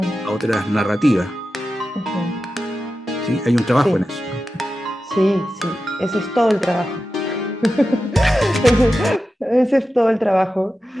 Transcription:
0.02 C4 D#4 G#4
0.41 finger snap
0.53 C4 D#4 G#4 D#6, finger snap
0.79 D#6
1.04 C4 D#4 G#4
1.55 C4 D#4 G4, finger snap
1.80 C6
2.06 A#3 D#4 G#4 A#5
2.44 finger snap
2.56 A#3 D#4 G#4, finger snap
3.07 A#3 D#4 G#4
3.58 A#3 D#4 G#4, finger snap
4.09 C#4 D#4 G#4
4.47 finger snap
4.60 C#4 D#4 G#4 A#5, finger snap
4.85 C6
5.11 C#4 D#4 G#4 C#6
5.61 C#4 D#4 G#4 D#6, finger snap
5.87 F6
6.12 D#4 F4 G4, swell
6.51 finger snap
6.63 D#4 F4 G4, finger snap
7.14 D#4 F4 G4
7.65 D#4 F4 A#4, finger snap
8.16 G#1 C3 D#3 G#3 D#4 A#5, kick, closed hi-hat, crash, shaker
8.29 shaker
8.41 G#2 C6, open hi-hat, shaker
8.54 G#3 C4 D#4 G#4, clap, shaker
8.66 G#1 D#6, kick, clap, closed hi-hat, shaker
8.80 shaker
8.92 G#2, open hi-hat, shaker
9.04 G#3 C4 D#4 A#4, shaker

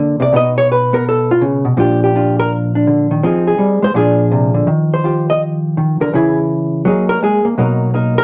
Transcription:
Already playing: D3 A#3 D4
0.20 C3 D5
0.33 B2 B3 D#4 D#5
0.58 C#5
0.72 B4
0.93 B3 A#4
1.09 A4
1.31 F4
1.41 C#3
1.65 B2
1.77 A#2 F3 D4 F4 G4
2.04 G4
2.15 D4 F4
2.40 A#4
2.75 D4
2.87 D3
3.11 D#3
3.23 F3 C4 D#4 G#4
3.47 G#4
3.58 G3
3.82 G#3 C5
3.94 A#2 F3 D4 F4 G#4
4.31 C3
4.54 D3
4.67 D#3
4.94 C5
5.04 F4 G4
5.30 D#5
5.77 D#3
6.01 D3 A#4
6.13 C#3 E3 E4 G#4
6.85 F#3 A#3 D#4 G#4
7.09 A#4
7.22 G#3 G#4
7.45 A#3
7.58 B2 F#3 A#3 D#4 A#4
7.94 A#3 D#4 A#4
8.18 A#4

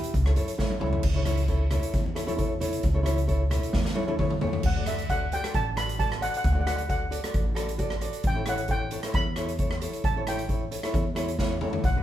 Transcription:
Already playing: E4 G4 B4
0.03 closed hi-hat
0.14 C#2, kick, closed hi-hat
0.26 E4 A4 C#5, cross-stick
0.36 F#2 E4 A4 C#5, closed hi-hat
0.48 closed hi-hat
0.58 E2 E4 A4 C#5, kick, snare
0.70 high tom
0.80 C#2 E4 A4 C#5, mid tom, low conga
0.93 floor tom, high conga
1.03 C#2, kick, crash
1.14 E4 A4 C#5
1.25 E4 A4 C#5, cross-stick, closed hi-hat, high conga
1.37 closed hi-hat
1.48 E4 A4 C#5, kick, closed hi-hat
1.71 E4 A4 C#5, cross-stick, closed hi-hat, low conga
1.83 closed hi-hat
1.94 E2, kick, closed hi-hat, low conga
2.06 high conga
2.15 E4 A4 C#5, cross-stick, closed hi-hat
2.27 E4 A4 C#5, closed hi-hat, high conga
2.36 E4 A4 C#5, kick, closed hi-hat
2.60 E4 A4 C#5, closed hi-hat, low conga
2.73 closed hi-hat
2.83 C#2, kick, closed hi-hat
2.94 E4 A4 C#5
3.03 E4 A4 C#5, cross-stick, closed hi-hat, high conga
3.18 closed hi-hat
3.27 E4 A4 C#5, kick, closed hi-hat
3.50 E4 A4 C#5, cross-stick, closed hi-hat, low conga
3.63 closed hi-hat
3.73 E2, kick, snare, low conga
3.85 snare, high conga
3.95 E4 A4 C#5, high tom
4.07 E4 A4 C#5, high tom, high conga
4.18 E4 A4 C#5, kick, mid tom
4.30 mid tom
4.41 E4 A4 C#5, floor tom, low conga
4.53 floor tom
4.63 D2 F#5, kick, crash
4.76 F#4 A4 D5
4.86 F#4 A4 D5 E5, cross-stick, closed hi-hat
4.98 closed hi-hat
5.09 F#4 A4 D5 F#5, kick, closed hi-hat
5.32 F#4 A4 D5 G5, closed hi-hat
5.43 F#4 A4 D5, cross-stick, closed hi-hat
5.54 A1 A5, kick, closed hi-hat
5.76 F#4 A4 D5 B5, cross-stick, closed hi-hat
5.89 closed hi-hat
5.98 F#4 A4 D5 A5, kick, closed hi-hat
6.12 cross-stick
6.20 F#4 A4 D5 F#5, closed hi-hat
6.29 F#5
6.34 F#5, closed hi-hat
6.44 D2 F#5, kick, closed hi-hat
6.52 F#4 A4 D5 F#5
6.61 F#5
6.66 F#4 A4 D5 F#5, cross-stick, closed hi-hat
6.76 F#5, closed hi-hat
6.88 F#4 A4 D5 F#5, kick, closed hi-hat
7.11 F#4 A4 D5, closed hi-hat
7.24 F#4 A4 D5, cross-stick, closed hi-hat
7.34 A1, kick, closed hi-hat
7.55 F#4 A4 D5, cross-stick, closed hi-hat
7.69 closed hi-hat
7.78 F#4 A4 D5, kick, closed hi-hat
7.90 cross-stick
8.01 F#4 A4 D5, closed hi-hat
8.13 closed hi-hat
8.23 A1 G5, kick, closed hi-hat
8.35 E4 A4 C#5
8.46 E4 A4 C#5 F#5, cross-stick, closed hi-hat
8.57 closed hi-hat
8.68 E4 A4 C#5 G5, kick, closed hi-hat
8.91 E4 A4 C#5, closed hi-hat
9.03 E4 A4 C#5, cross-stick, closed hi-hat
9.14 E2 B5, kick, closed hi-hat
9.36 E4 A4 C#5, cross-stick, closed hi-hat
9.48 closed hi-hat
9.59 E4 A4 C#5, kick, closed hi-hat
9.71 cross-stick
9.81 E4 A4 C#5, closed hi-hat
9.93 closed hi-hat
10.04 A1 A5, kick, closed hi-hat
10.16 E4 A4 C#5
10.27 E4 A4 C#5 G5, cross-stick, closed hi-hat
10.39 closed hi-hat
10.49 E4 A4 C#5, kick, closed hi-hat
10.71 E4 A4 C#5, closed hi-hat
10.83 E4 A4 C#5, cross-stick, closed hi-hat
10.94 E2, kick, closed hi-hat
11.15 E4 A4 C#5, cross-stick, closed hi-hat
11.28 closed hi-hat
11.39 E4 A4 C#5, kick, snare
11.61 E4 A4 C#5, mid tom
11.73 floor tom
11.83 B1 F#5, kick, closed hi-hat
11.96 D4 F#4 B4

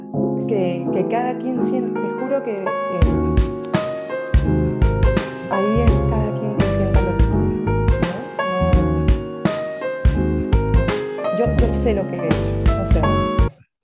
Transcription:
Already playing: D#3 G#3 C4 F#4
0.13 C#3 G#3 C4 E4
0.23 F4
0.86 E3 A3 B3 F#4
0.94 G4
1.55 D#3 G#3 A#3
1.60 F#4
1.95 A#4
2.18 C5
2.66 C#5
3.02 D#2 D#3 A#3 C#4, kick
3.07 F4
3.13 F#4
3.37 kick
3.73 D#5, snare
4.09 C5
4.34 C#2, kick
4.43 D#2 C3 D#3 G#3
4.48 F#4
4.68 muted fingered electric bass stroke
4.82 G#1 A#4, kick
5.03 C5, kick
5.17 snare
5.52 C#5
5.76 D2
5.87 C#2 C3 C#3 G#3 F4, kick
6.57 G1 E3 G3 B3 G4 D5, snare
6.94 A#4, kick
7.19 A1, kick
7.28 F#1 D#3 G#3
7.32 A3 F#4
7.39 A#3
7.54 muted fingered electric bass stroke
7.66 G#1 A#4
7.88 C5, kick
8.03 snare
8.39 C#5
8.61 E2
8.70 D#2 D#3 A#3 C#4, kick
8.75 F#4
9.08 kick
9.45 D#5, snare
9.81 C5
10.05 C#2, kick
10.12 D#3 G#3 C4
10.17 D#2 F#4
10.40 muted fingered electric bass stroke
10.52 G#1 A#4, kick
10.74 C5, kick
10.88 G#4, snare
11.18 D5
11.24 D#5
11.46 D2
11.56 C#3 G#3 C4 F4, kick
12.19 D5
12.27 G1 E3 A3 B3 G4, snare
12.66 E5, kick, snare
12.91 A1, kick
12.99 F#1 D#3 G#3 A#3 C#5
13.05 F#4
13.39 G#1 A#4, kick

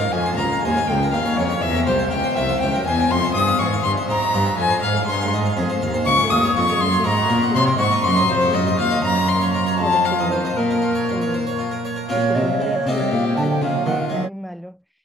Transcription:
Already playing: G#2 F5
0.00 A#4
0.12 F2 G#5
0.26 C5
0.37 C#2 F4 A#5
0.52 F5
0.63 D#2 C5 G#5
0.77 F5
0.87 C#2 G5
1.03 A#4
1.12 D#2 F4 F5
1.25 C#5
1.37 F2 F4 C#5
1.50 C#5
1.62 E2 E5
1.75 A#4
1.86 C2 G4 C5
1.99 C5
2.11 C#2 G4 G5
2.24 C5
2.36 C2 A#4 E5
2.49 C5
2.60 C#2 G4 G5
2.74 A#4
2.86 E2 C5 G#5
3.00 A#4
3.11 F2 C6
3.24 C5
3.35 G2 G#4 D#6
3.47 F5
3.59 G#2 G#4 C#6
3.73 F5
3.83 G2 C6
3.97 C5
4.09 G#2 G4 A#5
4.22 E5
4.34 G2 G4
4.45 E5
4.57 F2 G#5
4.70 C5
4.82 G#2 G#4 F5
4.96 F5
5.07 G2 G#4 C6
5.21 F5
5.32 G#2 D#5
5.45 F5
5.57 F2 G#4
5.70 C5
5.81 D#2 F5
5.94 C5
6.05 C#2 C#6
6.18 G#4
6.30 D#2 F4 D#6
6.43 C#5
6.55 F2 F4 C#6
6.68 C#5
6.79 F#2 C6
6.92 C#5
7.04 G#2 A#4 A#5
7.17 F#5
7.29 A#2 A#4
7.42 F#5
7.55 C3 C6
7.67 A#4
7.78 G#2 F#4 C#6
7.91 D#5
8.04 F#2 F#4 C6
8.16 D#5
8.28 F2 C5
8.41 A4
8.52 F#2 F4 D#5
8.67 D#5
8.79 D#2 F4 F5
8.90 D#5
9.03 F#2 A#5
9.15 C#5
9.27 A#4 C6
9.41 C#5
9.53 A#4 A#5
9.66 C#5
9.78 F2 A5
9.92 C5
10.05 F4 F5
10.19 D#5
10.31 F4 C5
10.45 D#5
10.56 A#2 A#4
10.71 A#4
10.82 F4
10.95 C#5
11.09 F4
11.21 C#5
11.34 C5
11.47 C#5
11.59 F4
11.71 A#4
11.85 C#5
11.96 A#4
12.09 A#2 C#4 F4 A#4 C#5
12.35 C3 D#5
12.50 F5
12.60 C#3 D#5
12.76 C#5
12.86 C3 C4 D#4 G4 A4 D#5
13.11 A#2 F5
13.25 G5
13.36 D3 A5
13.50 G5
13.62 C#3 F4 F5
13.86 D#3 F#5
14.01 F5
14.10 F#3 D#5
14.23 C#5

